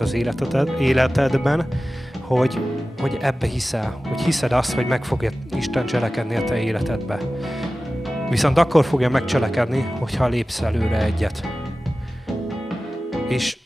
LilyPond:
<<
  \new Staff \with { instrumentName = "Clean electric guitar" } { \time 4/4 \key a \major \tempo 4 = 71 r8. <b cis' gis'>16 r8 <b cis' gis'>16 r4 <b cis' gis'>16 r8 <b cis' gis'>16 r16 | r8. <a e' fis'>16 r8 <a e' fis'>16 r4 <a e' fis'>16 r8 <a e' fis'>16 r16 | r8. <a e' fis'>16 r8 <a e' fis'>16 r4 <a e' gis'>16 r8 <a e' fis'>16 r16 | r8. <b cis' gis'>16 r8 <b cis' gis'>16 r4 <b cis' gis'>16 r8 <b cis' gis'>16 r16 | }
  \new Staff \with { instrumentName = "FM electric piano" } { \time 4/4 \key a \major <e a b cis' b'>2. <a b cis' e' gis'>8 r8 | r2 r8 <fis a cis' e' gis''>4 <fis a cis' e' b'>8 | <fis a cis' e' b'>2. <fis a cis' e' gis'>8 r8 | r2 r8 <a b cis' e' gis'>4 <a b cis' e' b'>8 | }
  \new Staff \with { instrumentName = "Analog synth bass" } { \clef bass \time 4/4 \key a \major a,,16 r16 e,8. cis,16 e,,8. r8 a,,8 r16 a,,16 r16 | fis,,16 r16 cis,8. b,,16 cis,8. r16 fis,,16 r8. fis,,16 r16 | fis,,16 r16 cis,8. b,,16 cis,8 cis,8. fis,8. fis,,16 r16 | a,,16 r16 e,8. cis,16 e,,8. r16 a,,16 r8. a,,16 r16 | }
  \new DrumStaff \with { instrumentName = "Drums" } \drummode { \time 4/4 <cgho hh bd>16 hh16 <cgho hh>16 <cgho hh>16 <cgho hh sn>16 hh16 <cgho hh>16 <cgho hh>16 <cgho hh bd>16 hh16 <cgho hh>16 <cgho hh>16 <cgho hh sn>16 hh16 <cgho hh>16 <cgho hh>16 | <cgho hh bd>16 hh16 <cgho hh>16 <cgho hh>16 <cgho hh sn>16 hh16 <cgho hh>16 <cgho hh>16 <cgho hh bd>16 hh16 <cgho hh>16 <cgho hh>16 <cgho hh sn>16 hh16 <cgho hh>16 <cgho hh>16 | <cgho hh bd>16 hh16 <cgho hh>16 <cgho hh>16 <cgho hh sn>16 hh16 <cgho hh>16 <cgho hh>16 <cgho hh bd>16 hh16 <cgho hh>16 <cgho hh>16 <cgho hh sn>16 hh16 <cgho hh>16 <cgho hh>16 | <cgho hh bd>16 hh16 <cgho hh>16 <cgho hh>16 <cgho hh sn>16 hh16 <cgho hh>16 <cgho hh>16 <cgho hh bd>16 hh16 <cgho hh>16 <cgho hh>16 <cgho hh sn>16 hh16 <cgho hh>16 <cgho hh>16 | }
>>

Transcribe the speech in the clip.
az életeted, életedben, hogy, hogy ebbe hiszel, hogy hiszed azt, hogy meg fogja Isten cselekedni a te életedbe. Viszont akkor fogja megcselekedni, hogyha lépsz előre egyet. És